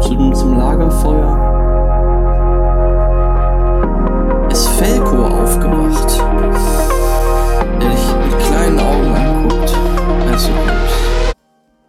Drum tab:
HH |x-x-x-x-x-x-x-x-|xxo-x-x-x-x-x-x-|x-x-x-x-x-x-xx-x|x-x-x-x-x-x-xxx-|
SD |-----o-----o-o--|------------oo--|-----o----------|----------------|

HH |x-x-x-x-x-x-x-x-|xxo-x-x-x-x-x-xx|
SD |-----o-----o-o--|------------oo-o|